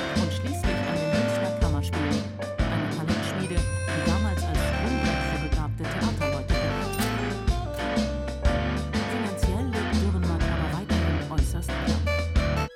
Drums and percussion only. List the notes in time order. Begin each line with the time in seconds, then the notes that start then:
0.15 snare, closed hi-hat
0.47 closed hi-hat
0.64 kick, closed hi-hat
0.95 snare, closed hi-hat
1.13 snare, closed hi-hat
1.44 closed hi-hat
1.61 kick, snare, closed hi-hat
1.93 closed hi-hat
2.10 snare, closed hi-hat
2.42 closed hi-hat
2.59 kick, closed hi-hat
2.91 closed hi-hat
3.08 snare, closed hi-hat
3.40 closed hi-hat
3.57 kick, closed hi-hat
3.89 closed hi-hat
4.06 snare, closed hi-hat
4.37 snare, closed hi-hat
4.54 kick, closed hi-hat
4.86 snare, closed hi-hat
5.03 snare, closed hi-hat
5.35 closed hi-hat
5.52 kick, closed hi-hat
5.84 closed hi-hat
6.01 snare, closed hi-hat
6.32 closed hi-hat
6.50 kick, closed hi-hat
6.81 snare, closed hi-hat
6.99 snare, closed hi-hat
7.30 closed hi-hat
7.48 kick, closed hi-hat
7.79 closed hi-hat
7.96 snare, closed hi-hat
8.28 closed hi-hat
8.45 kick, closed hi-hat
8.76 closed hi-hat
8.94 snare, closed hi-hat
9.25 closed hi-hat
9.43 kick, snare, closed hi-hat
9.75 closed hi-hat
9.92 snare, closed hi-hat
10.24 snare, closed hi-hat
10.41 kick, closed hi-hat
10.72 closed hi-hat
10.90 snare, closed hi-hat
11.21 closed hi-hat
11.38 kick, closed hi-hat
11.69 closed hi-hat
11.87 snare, closed hi-hat
12.18 closed hi-hat
12.36 kick, closed hi-hat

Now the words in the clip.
und schließlich an den Münchner Kammerspielen, einer Talentschmiede, die damals als Sprungbrett für begabte Theaterleute gilt. Finanziell lebt Dürrenmatt aber weiterhin äußerst klamm.